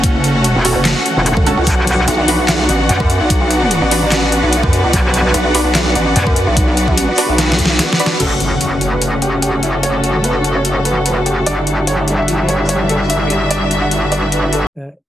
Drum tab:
CC |------------------------------------------------|------------------------------------------------|------------------------------------------------|------------------------------------------------|
HH |x-----x-----x-----o-----x-----x-----x-----x-----|x-----x-----x-----o-----x-----x-----x-----x-----|x-----x-----x-----o-----x-----x-----x-----x-----|x-----x-----x-----o-----x-----x-----x-----x-----|
CP |------------------------x-----------------------|------------------------x-----------------------|------------------------x-----------------------|------------------------x-----------------------|
SD |------------------------o-----------------------|------------------------o-----------------------|------------------------o-----------------------|------------------------o-----------------------|
BD |o--------------------------------------o--------|o--------------------------------------o--------|o--------------------------------------o--------|o--------------------------------------o--------|

CC |------------------------------------------------|x-----------------------------------------------|------------------------------------------------|------------------------------------------------|
HH |x-----x-----x-----o-----x-----x-----x-----x-----|x-----x-----x-----x-----x-----x-----x-----x-----|x-----x-----x-----x-----x-----x-----x-----x-----|x-----x-----x-----x-----x-----x-----x-----x-----|
CP |------------------------------------------------|------------------------------------------------|------------------------------------------------|------------------------------------------------|
SD |------------------------o---o---o---o---o---o---|------------------------------------------------|------------------------------------------------|------------------------------------------------|
BD |o--------o--------------------o-----------------|------------------------------------------------|------------------------------------------------|------------------------------------------------|

CC |------------------------------------------------|
HH |x-----x-----x-----x-----x-----x-----x-----x-----|
CP |------------------------------------------------|
SD |------------------------------------------------|
BD |------------------------------------------------|